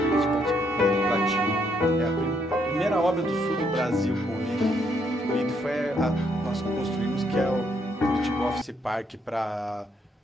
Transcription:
0.00 1.78 D2 medium
0.00 0.13 E4 medium
0.00 0.75 A4 medium
0.11 0.44 D4 medium
0.11 0.65 G4 soft
0.45 1.84 F#4 medium
0.45 0.78 B4 soft
0.78 1.11 G3 soft
0.78 1.78 B4 medium
1.13 1.68 G3 soft
1.47 1.82 A2 soft
1.80 3.89 E2 soft
1.80 2.46 E4 soft
1.80 2.48 B4 medium
2.17 2.74 G4 soft
2.52 2.91 F#4 soft
2.52 3.09 C5 soft
2.87 3.26 E4 soft
2.87 3.44 G4 soft
3.22 3.79 G3 soft
3.22 3.61 G4 soft
3.58 3.93 E3 soft
3.58 3.93 A4 soft
3.92 5.92 G2 soft
3.92 6.00 B3 soft
3.92 8.62 B3 soft
3.92 5.93 A4 soft
3.92 5.93 D5 soft
4.61 5.70 A3 soft
5.29 5.93 G4 soft
5.29 5.93 B4 soft
5.97 7.95 E2 soft
5.97 8.00 G3 soft
5.97 7.99 F#5 soft
6.65 7.73 G3 soft
7.33 7.96 F#4 soft
7.33 7.96 B4 soft
8.00 8.62 D2 medium
8.00 8.62 B3 soft
8.00 8.62 A4 soft
8.00 8.62 G5 soft

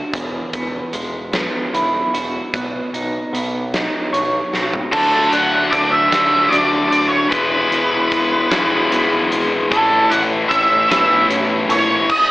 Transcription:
0.00 0.13 D3 medium
0.00 0.13 D4 medium
0.00 0.16 F#4 medium
0.00 0.13 A4 medium
0.13 0.39 E1 medium
0.13 2.13 E2 medium
0.13 kick loud
0.13 closed hi-hat medium
0.53 0.80 E1 medium
0.53 1.32 B3 medium
0.53 kick medium
0.53 closed hi-hat soft
0.93 1.46 E1 medium
0.93 2.53 G#3 medium
0.93 closed hi-hat medium
1.33 2.53 B3 medium
1.33 snare loud
1.33 closed hi-hat medium
1.73 1.99 E1 medium
1.73 2.53 E4 medium
1.73 closed hi-hat medium
2.13 2.39 E1 medium
2.13 4.53 F#4 medium
2.13 closed hi-hat medium
2.54 2.80 B1 medium
2.54 3.33 B3 medium
2.54 kick loud
2.54 closed hi-hat medium
2.94 3.20 B1 medium
2.94 3.73 D#4 medium
2.94 closed hi-hat soft
3.33 3.85 B1 medium
3.33 4.93 B3 medium
3.33 closed hi-hat medium
3.74 4.93 D#4 medium
3.74 snare medium
3.74 closed hi-hat medium
4.13 4.39 B1 medium
4.13 4.93 C#5 medium
4.13 closed hi-hat medium
4.53 4.80 B1 medium
4.53 4.93 F#4 medium
4.53 snare medium
4.73 floor tom medium
4.92 5.27 D2 medium
4.92 6.10 D3 medium
4.92 6.91 D3 medium
4.92 6.14 F#3 medium
4.92 6.11 A3 loud
4.92 6.10 D4 medium
4.92 5.34 A4 medium
4.92 kick medium
4.92 crash medium
5.32 5.66 D2 medium
5.32 5.71 D4 medium
5.32 5.73 F#5 loud
5.32 closed hi-hat medium
5.71 6.06 D2 medium
5.71 6.51 D4 medium
5.71 5.92 D5 medium
5.71 kick medium
5.71 closed hi-hat medium
5.91 6.53 E5 medium
6.11 6.46 D2 medium
6.11 7.29 D3 medium
6.11 7.31 F#3 medium
6.11 7.30 A3 medium
6.11 7.29 D4 medium
6.11 7.32 F#4 medium
6.11 snare medium
6.11 closed hi-hat medium
6.48 6.86 D2 medium
6.48 6.88 D5 medium
6.48 closed hi-hat medium
6.53 7.32 D4 medium
6.89 7.25 D2 medium
6.89 7.32 D3 medium
6.89 7.08 D5 medium
6.89 closed hi-hat medium
7.08 7.29 C#5 medium
7.29 7.66 E1 medium
7.29 9.32 E2 medium
7.29 8.54 E3 medium
7.29 8.49 G#3 medium
7.29 8.51 B3 medium
7.29 9.26 B4 medium
7.29 kick loud
7.29 closed hi-hat medium
7.34 8.50 E4 medium
7.72 8.05 E1 medium
7.72 9.71 E3 medium
7.72 closed hi-hat soft
8.12 8.45 E1 medium
8.12 8.91 B3 medium
8.12 kick medium
8.12 closed hi-hat medium
8.50 8.85 E1 medium
8.50 9.70 E3 medium
8.50 9.69 G#3 medium
8.50 9.72 B3 medium
8.50 9.68 E4 medium
8.50 9.71 F#4 medium
8.50 snare loud
8.50 closed hi-hat medium
8.92 9.25 E1 medium
8.92 9.74 B3 medium
8.92 closed hi-hat medium
9.31 9.65 G#1 medium
9.31 9.71 G#3 medium
9.31 closed hi-hat medium
9.69 10.05 A1 medium
9.69 10.87 A2 medium
9.69 11.70 A2 medium
9.69 10.88 E3 medium
9.69 10.89 A3 medium
9.69 10.88 C#4 medium
9.69 10.87 E4 loud
9.69 10.12 A4 medium
9.69 kick loud
9.69 closed hi-hat medium
10.10 10.44 A1 medium
10.10 11.68 A3 medium
10.10 10.21 F#5 loud
10.10 closed hi-hat medium
10.49 10.84 A1 medium
10.49 11.28 C#4 medium
10.49 11.25 E5 medium
10.49 kick medium
10.49 closed hi-hat medium
10.88 11.24 A1 medium
10.88 12.08 A2 medium
10.88 12.07 E3 medium
10.88 12.07 A3 medium
10.88 12.09 B3 medium
10.88 12.06 C#4 medium
10.88 12.06 E4 medium
10.88 snare loud
10.88 closed hi-hat medium
11.29 11.63 A1 medium
11.29 12.09 C#4 medium
11.29 closed hi-hat medium
11.69 12.03 A#1 medium
11.69 12.09 A3 medium
11.69 12.10 C#5 medium
11.69 closed hi-hat medium
12.10 12.31 D#5 loud
12.10 kick loud
12.10 crash medium

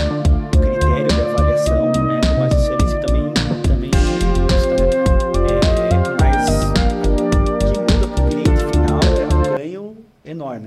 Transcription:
0.00 1.64 D3 medium
0.00 1.64 A3 medium
0.00 1.64 F4 medium
0.00 0.21 D5 loud
0.11 0.22 D3 loud
0.25 0.36 D2 medium
0.25 kick medium
0.25 closed hi-hat medium
0.53 0.64 D2 loud
0.53 1.11 C5 loud
0.53 kick medium
0.53 closed hi-hat medium
0.81 0.93 D2 medium
0.81 closed hi-hat medium
1.09 1.21 D2 loud
1.09 1.68 D5 loud
1.09 snare loud
1.09 closed hi-hat medium
1.38 1.49 D2 loud
1.38 closed hi-hat medium
1.66 1.78 C2 loud
1.66 2.78 C3 medium
1.66 3.90 A#3 medium
1.66 2.78 D#4 medium
1.66 2.53 D#5 loud
1.66 closed hi-hat medium
1.94 2.06 C2 medium
1.94 closed hi-hat medium
2.23 2.34 C2 loud
2.23 snare loud
2.23 closed hi-hat medium
2.37 2.48 C3 loud
2.51 2.62 C2 loud
2.51 3.64 D5 loud
2.51 kick medium
2.51 closed hi-hat medium
2.79 2.91 A#1 loud
2.79 3.92 D3 medium
2.79 3.92 F4 medium
2.79 kick medium
2.79 closed hi-hat medium
3.08 3.19 A#1 loud
3.08 closed hi-hat medium
3.36 3.47 A#1 loud
3.36 snare loud
3.36 closed hi-hat medium
3.64 3.76 G1 loud
3.64 kick medium
3.64 closed hi-hat medium
3.93 4.04 F1 loud
3.93 8.41 F3 medium
3.93 6.17 C4 medium
3.93 6.15 F4 medium
3.93 6.15 G4 medium
3.93 8.41 G4 medium
3.93 6.15 C5 medium
3.93 kick loud
3.93 closed hi-hat medium
3.93 crash medium
4.07 closed hi-hat medium
4.21 4.32 F1 loud
4.21 closed hi-hat medium
4.35 4.46 F1 loud
4.35 closed hi-hat medium
4.49 4.61 F1 loud
4.49 4.76 C5 medium
4.49 kick loud
4.49 snare loud
4.49 closed hi-hat medium
4.63 closed hi-hat soft
4.78 4.89 F1 loud
4.78 5.36 C5 loud
4.78 closed hi-hat medium
4.92 closed hi-hat medium
5.06 5.17 F1 loud
5.06 kick loud
5.06 closed hi-hat medium
5.20 closed hi-hat medium
5.34 5.45 F1 loud
5.34 5.64 D5 medium
5.34 closed hi-hat medium
5.48 5.60 F1 loud
5.48 closed hi-hat medium
5.62 5.74 F1 loud
5.62 5.92 D#5 loud
5.62 kick medium
5.62 snare loud
5.62 closed hi-hat medium
5.77 closed hi-hat soft
5.91 6.02 F2 medium
5.91 6.19 F5 loud
5.91 closed hi-hat medium
6.05 closed hi-hat soft
6.19 6.30 G1 loud
6.19 8.43 A#3 medium
6.19 8.41 D4 medium
6.19 8.41 G4 medium
6.19 8.41 A#4 medium
6.19 6.49 G5 loud
6.19 kick loud
6.19 closed hi-hat medium
6.33 closed hi-hat medium
6.47 6.59 G1 medium
6.47 6.75 D#5 loud
6.47 closed hi-hat medium
6.62 6.73 G1 medium
6.62 closed hi-hat medium
6.76 6.87 G1 loud
6.76 6.89 F5 loud
6.76 kick loud
6.76 snare loud
6.76 closed hi-hat medium
6.90 closed hi-hat medium
7.04 7.15 G1 loud
7.04 8.13 D5 loud
7.04 closed hi-hat medium
7.18 closed hi-hat medium
7.32 7.44 G1 loud
7.32 kick loud
7.32 closed hi-hat medium
7.46 closed hi-hat medium
7.61 7.72 G1 loud
7.61 closed hi-hat medium
7.75 closed hi-hat medium
7.88 8.00 G1 loud
7.88 kick medium
7.88 snare loud
7.88 closed hi-hat medium
8.03 closed hi-hat soft
8.17 8.28 C2 medium
8.17 closed hi-hat medium
8.31 closed hi-hat soft
8.45 8.57 D2 loud
8.45 9.57 D3 medium
8.45 9.57 A3 medium
8.45 9.57 D4 medium
8.45 9.57 F4 medium
8.45 9.57 A4 medium
8.45 kick loud
8.45 closed hi-hat medium
8.60 closed hi-hat medium
8.73 8.85 D2 loud
8.73 closed hi-hat medium
8.88 8.99 D2 medium
8.88 closed hi-hat medium
9.02 9.13 D2 loud
9.02 9.22 C5 medium
9.02 kick loud
9.02 snare loud
9.02 closed hi-hat medium
9.16 closed hi-hat medium
9.23 9.32 D5 medium
9.30 9.42 D2 loud
9.30 9.57 C5 loud
9.30 closed hi-hat medium
9.44 closed hi-hat medium

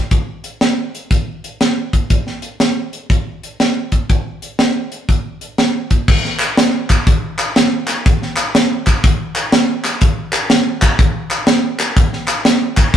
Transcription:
0.11 kick loud
0.11 closed hi-hat medium
0.44 closed hi-hat medium
0.61 snare loud
0.61 closed hi-hat medium
0.95 closed hi-hat medium
1.11 kick loud
1.11 closed hi-hat medium
1.44 closed hi-hat medium
1.61 snare medium
1.61 closed hi-hat medium
1.93 kick medium
1.93 closed hi-hat medium
2.10 kick loud
2.10 closed hi-hat medium
2.27 snare soft
2.42 closed hi-hat medium
2.60 snare medium
2.60 closed hi-hat medium
2.93 closed hi-hat medium
3.10 kick loud
3.10 closed hi-hat medium
3.43 closed hi-hat medium
3.60 snare medium
3.60 closed hi-hat medium
3.92 kick medium
3.92 closed hi-hat medium
4.09 kick loud
4.09 closed hi-hat medium
4.42 closed hi-hat medium
4.59 snare loud
4.59 closed hi-hat medium
4.92 closed hi-hat medium
5.09 kick loud
5.09 closed hi-hat medium
5.41 closed hi-hat medium
5.58 snare medium
5.58 closed hi-hat medium
5.91 kick medium
5.91 closed hi-hat medium
6.08 kick loud
6.08 crash loud
6.25 snare soft
6.39 clap loud
6.39 closed hi-hat medium
6.57 snare loud
6.57 closed hi-hat loud
6.90 kick medium
6.90 clap loud
6.90 closed hi-hat medium
7.07 kick loud
7.07 closed hi-hat medium
7.39 clap loud
7.39 closed hi-hat medium
7.56 snare loud
7.56 closed hi-hat medium
7.88 snare soft
7.88 clap medium
7.88 closed hi-hat medium
8.06 kick loud
8.06 closed hi-hat loud
8.22 snare soft
8.36 clap loud
8.36 closed hi-hat medium
8.55 snare loud
8.55 closed hi-hat loud
8.87 kick medium
8.87 clap loud
8.87 closed hi-hat medium
9.04 kick loud
9.04 closed hi-hat medium
9.36 clap loud
9.36 closed hi-hat medium
9.52 snare loud
9.52 closed hi-hat medium
9.84 snare soft
9.84 clap loud
9.84 closed hi-hat medium
10.01 kick loud
10.01 closed hi-hat loud
10.33 clap loud
10.33 closed hi-hat medium
10.50 snare loud
10.50 closed hi-hat loud
10.82 kick medium
10.82 clap loud
10.82 closed hi-hat medium
10.99 kick loud
10.99 closed hi-hat medium
11.31 clap medium
11.31 closed hi-hat medium
11.47 snare loud
11.47 closed hi-hat medium
11.79 snare soft
11.79 clap medium
11.79 closed hi-hat medium
11.97 kick loud
11.97 closed hi-hat loud
12.13 snare soft
12.28 clap loud
12.28 closed hi-hat medium
12.45 snare loud
12.45 closed hi-hat loud
12.77 kick medium
12.77 clap loud
12.77 closed hi-hat medium

